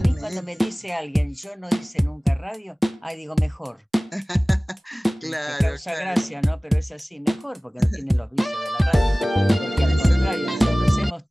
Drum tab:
CC |----------------|----------------|----------------|----------------|
HH |x-x-x-x-x-x-x-x-|x-x-x-x-x-x-x-x-|x-x-x-x-x-x-x-x-|x-x-xxx-x-x-x-xx|
SD |----o-------o---|----o-------o---|----o-------o---|----o-------o---|
BD |o-------o-----o-|o-------o------o|o-------o-----o-|o-------o-o----o|

CC |x---------------|
HH |x-x-x-x-x-x-x-x-|
SD |----o-------o---|
BD |o-------o-----o-|